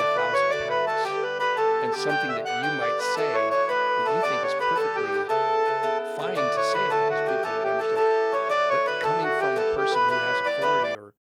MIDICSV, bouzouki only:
0, 0, Header, 1, 2, 480
1, 0, Start_track
1, 0, Tempo, 355240
1, 1398, Time_signature, 6, 3, 24, 8
1, 14794, End_track
2, 0, Start_track
2, 0, Title_t, "Bouzouki"
2, 0, Program_c, 0, 25
2, 0, Note_on_c, 0, 45, 76
2, 0, Note_on_c, 0, 50, 85
2, 1, Note_on_c, 0, 57, 82
2, 7, Note_on_c, 0, 66, 73
2, 443, Note_off_c, 0, 45, 0
2, 459, Note_on_c, 0, 45, 54
2, 464, Note_off_c, 0, 50, 0
2, 467, Note_off_c, 0, 57, 0
2, 469, Note_on_c, 0, 50, 66
2, 475, Note_off_c, 0, 66, 0
2, 483, Note_on_c, 0, 57, 56
2, 494, Note_on_c, 0, 66, 70
2, 683, Note_off_c, 0, 45, 0
2, 688, Note_off_c, 0, 50, 0
2, 692, Note_off_c, 0, 57, 0
2, 698, Note_on_c, 0, 45, 61
2, 700, Note_off_c, 0, 66, 0
2, 707, Note_on_c, 0, 50, 70
2, 708, Note_on_c, 0, 57, 74
2, 717, Note_on_c, 0, 66, 79
2, 1161, Note_off_c, 0, 45, 0
2, 1177, Note_on_c, 0, 45, 52
2, 1185, Note_off_c, 0, 57, 0
2, 1186, Note_off_c, 0, 50, 0
2, 1189, Note_off_c, 0, 66, 0
2, 1191, Note_on_c, 0, 50, 56
2, 1205, Note_on_c, 0, 57, 62
2, 1211, Note_on_c, 0, 66, 69
2, 1402, Note_off_c, 0, 45, 0
2, 1402, Note_off_c, 0, 50, 0
2, 1415, Note_off_c, 0, 57, 0
2, 1415, Note_on_c, 0, 43, 73
2, 1418, Note_on_c, 0, 50, 66
2, 1419, Note_off_c, 0, 66, 0
2, 1430, Note_on_c, 0, 59, 79
2, 1439, Note_on_c, 0, 67, 92
2, 1872, Note_off_c, 0, 43, 0
2, 1889, Note_on_c, 0, 43, 60
2, 1892, Note_off_c, 0, 50, 0
2, 1894, Note_off_c, 0, 59, 0
2, 1898, Note_on_c, 0, 50, 68
2, 1910, Note_off_c, 0, 67, 0
2, 1910, Note_on_c, 0, 59, 58
2, 1924, Note_on_c, 0, 67, 66
2, 2104, Note_off_c, 0, 43, 0
2, 2112, Note_off_c, 0, 50, 0
2, 2118, Note_off_c, 0, 59, 0
2, 2120, Note_on_c, 0, 43, 73
2, 2123, Note_off_c, 0, 67, 0
2, 2128, Note_on_c, 0, 50, 69
2, 2134, Note_on_c, 0, 59, 69
2, 2139, Note_on_c, 0, 67, 70
2, 2596, Note_off_c, 0, 43, 0
2, 2612, Note_on_c, 0, 43, 55
2, 2614, Note_off_c, 0, 59, 0
2, 2617, Note_off_c, 0, 50, 0
2, 2620, Note_off_c, 0, 67, 0
2, 2622, Note_on_c, 0, 50, 59
2, 2630, Note_on_c, 0, 59, 62
2, 2651, Note_on_c, 0, 67, 59
2, 2811, Note_off_c, 0, 43, 0
2, 2820, Note_off_c, 0, 50, 0
2, 2827, Note_on_c, 0, 43, 72
2, 2835, Note_off_c, 0, 59, 0
2, 2836, Note_on_c, 0, 50, 80
2, 2842, Note_off_c, 0, 67, 0
2, 2852, Note_on_c, 0, 59, 68
2, 2858, Note_on_c, 0, 67, 79
2, 3307, Note_off_c, 0, 43, 0
2, 3323, Note_on_c, 0, 43, 50
2, 3329, Note_off_c, 0, 50, 0
2, 3332, Note_off_c, 0, 59, 0
2, 3334, Note_on_c, 0, 50, 57
2, 3339, Note_off_c, 0, 67, 0
2, 3348, Note_on_c, 0, 59, 64
2, 3361, Note_on_c, 0, 67, 58
2, 3541, Note_off_c, 0, 43, 0
2, 3544, Note_off_c, 0, 50, 0
2, 3554, Note_off_c, 0, 59, 0
2, 3557, Note_on_c, 0, 43, 69
2, 3561, Note_off_c, 0, 67, 0
2, 3561, Note_on_c, 0, 50, 75
2, 3570, Note_on_c, 0, 59, 65
2, 3577, Note_on_c, 0, 67, 74
2, 4028, Note_off_c, 0, 43, 0
2, 4044, Note_on_c, 0, 43, 56
2, 4054, Note_off_c, 0, 50, 0
2, 4054, Note_off_c, 0, 59, 0
2, 4058, Note_off_c, 0, 67, 0
2, 4059, Note_on_c, 0, 50, 68
2, 4075, Note_on_c, 0, 59, 57
2, 4075, Note_on_c, 0, 67, 63
2, 4274, Note_off_c, 0, 43, 0
2, 4281, Note_off_c, 0, 50, 0
2, 4281, Note_on_c, 0, 45, 69
2, 4288, Note_on_c, 0, 52, 81
2, 4289, Note_off_c, 0, 59, 0
2, 4289, Note_off_c, 0, 67, 0
2, 4294, Note_on_c, 0, 62, 83
2, 4300, Note_on_c, 0, 66, 94
2, 4734, Note_off_c, 0, 45, 0
2, 4747, Note_off_c, 0, 52, 0
2, 4750, Note_on_c, 0, 45, 60
2, 4758, Note_off_c, 0, 62, 0
2, 4763, Note_on_c, 0, 52, 71
2, 4774, Note_on_c, 0, 62, 70
2, 4776, Note_off_c, 0, 66, 0
2, 4792, Note_on_c, 0, 66, 64
2, 4968, Note_off_c, 0, 45, 0
2, 4981, Note_off_c, 0, 52, 0
2, 4984, Note_on_c, 0, 45, 75
2, 4989, Note_off_c, 0, 62, 0
2, 4997, Note_on_c, 0, 52, 67
2, 4998, Note_off_c, 0, 66, 0
2, 5005, Note_on_c, 0, 62, 73
2, 5015, Note_on_c, 0, 66, 66
2, 5462, Note_off_c, 0, 45, 0
2, 5475, Note_off_c, 0, 52, 0
2, 5478, Note_on_c, 0, 45, 66
2, 5491, Note_off_c, 0, 62, 0
2, 5492, Note_on_c, 0, 52, 66
2, 5496, Note_off_c, 0, 66, 0
2, 5511, Note_on_c, 0, 62, 54
2, 5521, Note_on_c, 0, 66, 61
2, 5710, Note_off_c, 0, 45, 0
2, 5717, Note_off_c, 0, 52, 0
2, 5727, Note_off_c, 0, 62, 0
2, 5728, Note_on_c, 0, 43, 90
2, 5732, Note_off_c, 0, 66, 0
2, 5740, Note_on_c, 0, 50, 85
2, 5743, Note_on_c, 0, 59, 88
2, 5750, Note_on_c, 0, 67, 86
2, 6190, Note_off_c, 0, 43, 0
2, 6203, Note_off_c, 0, 50, 0
2, 6206, Note_on_c, 0, 43, 59
2, 6220, Note_off_c, 0, 59, 0
2, 6220, Note_on_c, 0, 50, 68
2, 6224, Note_off_c, 0, 67, 0
2, 6236, Note_on_c, 0, 59, 73
2, 6241, Note_on_c, 0, 67, 69
2, 6410, Note_off_c, 0, 43, 0
2, 6424, Note_off_c, 0, 50, 0
2, 6427, Note_on_c, 0, 43, 65
2, 6432, Note_off_c, 0, 59, 0
2, 6433, Note_off_c, 0, 67, 0
2, 6440, Note_on_c, 0, 50, 65
2, 6448, Note_on_c, 0, 59, 78
2, 6449, Note_on_c, 0, 67, 74
2, 6907, Note_off_c, 0, 43, 0
2, 6923, Note_on_c, 0, 43, 53
2, 6929, Note_off_c, 0, 50, 0
2, 6933, Note_off_c, 0, 59, 0
2, 6933, Note_off_c, 0, 67, 0
2, 6945, Note_on_c, 0, 50, 62
2, 6948, Note_on_c, 0, 59, 61
2, 6961, Note_on_c, 0, 67, 63
2, 7143, Note_off_c, 0, 43, 0
2, 7145, Note_off_c, 0, 59, 0
2, 7149, Note_on_c, 0, 49, 84
2, 7156, Note_off_c, 0, 50, 0
2, 7160, Note_on_c, 0, 64, 76
2, 7161, Note_on_c, 0, 59, 78
2, 7166, Note_off_c, 0, 67, 0
2, 7171, Note_on_c, 0, 69, 78
2, 7624, Note_off_c, 0, 49, 0
2, 7632, Note_off_c, 0, 59, 0
2, 7640, Note_on_c, 0, 49, 57
2, 7648, Note_off_c, 0, 64, 0
2, 7648, Note_on_c, 0, 59, 59
2, 7668, Note_off_c, 0, 69, 0
2, 7668, Note_on_c, 0, 64, 56
2, 7674, Note_on_c, 0, 69, 66
2, 7859, Note_off_c, 0, 49, 0
2, 7860, Note_off_c, 0, 59, 0
2, 7870, Note_off_c, 0, 64, 0
2, 7875, Note_on_c, 0, 49, 61
2, 7876, Note_off_c, 0, 69, 0
2, 7876, Note_on_c, 0, 59, 77
2, 7887, Note_on_c, 0, 64, 82
2, 7892, Note_on_c, 0, 69, 83
2, 8346, Note_off_c, 0, 49, 0
2, 8359, Note_off_c, 0, 59, 0
2, 8362, Note_on_c, 0, 49, 69
2, 8372, Note_off_c, 0, 64, 0
2, 8375, Note_on_c, 0, 59, 68
2, 8385, Note_on_c, 0, 64, 59
2, 8394, Note_off_c, 0, 69, 0
2, 8399, Note_on_c, 0, 69, 81
2, 8577, Note_off_c, 0, 49, 0
2, 8582, Note_on_c, 0, 45, 82
2, 8584, Note_off_c, 0, 59, 0
2, 8589, Note_on_c, 0, 50, 81
2, 8595, Note_off_c, 0, 64, 0
2, 8595, Note_off_c, 0, 69, 0
2, 8600, Note_on_c, 0, 57, 83
2, 8600, Note_on_c, 0, 66, 94
2, 9059, Note_off_c, 0, 45, 0
2, 9075, Note_on_c, 0, 45, 57
2, 9077, Note_off_c, 0, 50, 0
2, 9088, Note_off_c, 0, 66, 0
2, 9093, Note_on_c, 0, 50, 66
2, 9103, Note_off_c, 0, 57, 0
2, 9108, Note_on_c, 0, 57, 65
2, 9119, Note_on_c, 0, 66, 65
2, 9308, Note_off_c, 0, 45, 0
2, 9317, Note_off_c, 0, 50, 0
2, 9324, Note_on_c, 0, 45, 78
2, 9325, Note_off_c, 0, 57, 0
2, 9330, Note_off_c, 0, 66, 0
2, 9331, Note_on_c, 0, 50, 69
2, 9339, Note_on_c, 0, 57, 81
2, 9346, Note_on_c, 0, 66, 86
2, 9794, Note_off_c, 0, 45, 0
2, 9805, Note_off_c, 0, 50, 0
2, 9810, Note_on_c, 0, 45, 64
2, 9821, Note_off_c, 0, 66, 0
2, 9821, Note_on_c, 0, 50, 64
2, 9835, Note_off_c, 0, 57, 0
2, 9841, Note_on_c, 0, 57, 65
2, 9841, Note_on_c, 0, 66, 68
2, 10021, Note_off_c, 0, 45, 0
2, 10038, Note_on_c, 0, 45, 68
2, 10040, Note_off_c, 0, 50, 0
2, 10045, Note_on_c, 0, 52, 83
2, 10048, Note_off_c, 0, 57, 0
2, 10051, Note_off_c, 0, 66, 0
2, 10054, Note_on_c, 0, 61, 78
2, 10062, Note_on_c, 0, 67, 86
2, 10510, Note_off_c, 0, 45, 0
2, 10520, Note_off_c, 0, 52, 0
2, 10527, Note_on_c, 0, 45, 55
2, 10535, Note_off_c, 0, 61, 0
2, 10536, Note_on_c, 0, 52, 57
2, 10539, Note_off_c, 0, 67, 0
2, 10551, Note_on_c, 0, 61, 67
2, 10555, Note_on_c, 0, 67, 70
2, 10732, Note_off_c, 0, 45, 0
2, 10744, Note_off_c, 0, 52, 0
2, 10749, Note_on_c, 0, 45, 69
2, 10755, Note_off_c, 0, 61, 0
2, 10761, Note_on_c, 0, 52, 66
2, 10768, Note_off_c, 0, 67, 0
2, 10771, Note_on_c, 0, 61, 74
2, 10783, Note_on_c, 0, 67, 87
2, 11227, Note_off_c, 0, 45, 0
2, 11243, Note_on_c, 0, 45, 54
2, 11245, Note_off_c, 0, 52, 0
2, 11249, Note_off_c, 0, 61, 0
2, 11260, Note_off_c, 0, 67, 0
2, 11261, Note_on_c, 0, 52, 62
2, 11265, Note_on_c, 0, 61, 62
2, 11276, Note_on_c, 0, 67, 63
2, 11462, Note_off_c, 0, 45, 0
2, 11478, Note_on_c, 0, 45, 76
2, 11481, Note_off_c, 0, 52, 0
2, 11483, Note_off_c, 0, 61, 0
2, 11489, Note_off_c, 0, 67, 0
2, 11491, Note_on_c, 0, 50, 67
2, 11498, Note_on_c, 0, 57, 87
2, 11506, Note_on_c, 0, 66, 78
2, 11955, Note_off_c, 0, 45, 0
2, 11971, Note_on_c, 0, 45, 66
2, 11974, Note_off_c, 0, 50, 0
2, 11978, Note_off_c, 0, 57, 0
2, 11982, Note_off_c, 0, 66, 0
2, 11991, Note_on_c, 0, 50, 62
2, 12001, Note_on_c, 0, 57, 56
2, 12005, Note_on_c, 0, 66, 65
2, 12182, Note_off_c, 0, 45, 0
2, 12194, Note_off_c, 0, 50, 0
2, 12198, Note_on_c, 0, 45, 65
2, 12202, Note_off_c, 0, 57, 0
2, 12210, Note_on_c, 0, 50, 72
2, 12213, Note_off_c, 0, 66, 0
2, 12218, Note_on_c, 0, 57, 68
2, 12228, Note_on_c, 0, 66, 67
2, 12665, Note_off_c, 0, 45, 0
2, 12682, Note_on_c, 0, 45, 50
2, 12684, Note_off_c, 0, 50, 0
2, 12698, Note_off_c, 0, 57, 0
2, 12700, Note_on_c, 0, 50, 65
2, 12703, Note_off_c, 0, 66, 0
2, 12714, Note_on_c, 0, 57, 63
2, 12723, Note_on_c, 0, 66, 63
2, 12910, Note_off_c, 0, 45, 0
2, 12912, Note_off_c, 0, 50, 0
2, 12916, Note_on_c, 0, 43, 64
2, 12918, Note_on_c, 0, 52, 81
2, 12927, Note_off_c, 0, 57, 0
2, 12930, Note_off_c, 0, 66, 0
2, 12933, Note_on_c, 0, 59, 83
2, 12936, Note_on_c, 0, 67, 90
2, 13387, Note_off_c, 0, 43, 0
2, 13404, Note_on_c, 0, 43, 60
2, 13416, Note_off_c, 0, 52, 0
2, 13416, Note_off_c, 0, 59, 0
2, 13417, Note_off_c, 0, 67, 0
2, 13421, Note_on_c, 0, 52, 63
2, 13433, Note_on_c, 0, 59, 58
2, 13442, Note_on_c, 0, 67, 57
2, 13609, Note_off_c, 0, 43, 0
2, 13624, Note_off_c, 0, 52, 0
2, 13625, Note_on_c, 0, 43, 67
2, 13632, Note_off_c, 0, 59, 0
2, 13638, Note_off_c, 0, 67, 0
2, 13640, Note_on_c, 0, 52, 77
2, 13648, Note_on_c, 0, 59, 60
2, 13654, Note_on_c, 0, 67, 74
2, 14097, Note_off_c, 0, 43, 0
2, 14113, Note_on_c, 0, 43, 58
2, 14121, Note_off_c, 0, 52, 0
2, 14123, Note_off_c, 0, 59, 0
2, 14127, Note_on_c, 0, 52, 53
2, 14131, Note_off_c, 0, 67, 0
2, 14139, Note_on_c, 0, 59, 63
2, 14147, Note_on_c, 0, 67, 63
2, 14329, Note_off_c, 0, 43, 0
2, 14336, Note_off_c, 0, 52, 0
2, 14345, Note_on_c, 0, 43, 82
2, 14348, Note_off_c, 0, 59, 0
2, 14352, Note_on_c, 0, 52, 76
2, 14353, Note_off_c, 0, 67, 0
2, 14364, Note_on_c, 0, 59, 82
2, 14370, Note_on_c, 0, 67, 82
2, 14794, Note_off_c, 0, 43, 0
2, 14794, Note_off_c, 0, 52, 0
2, 14794, Note_off_c, 0, 59, 0
2, 14794, Note_off_c, 0, 67, 0
2, 14794, End_track
0, 0, End_of_file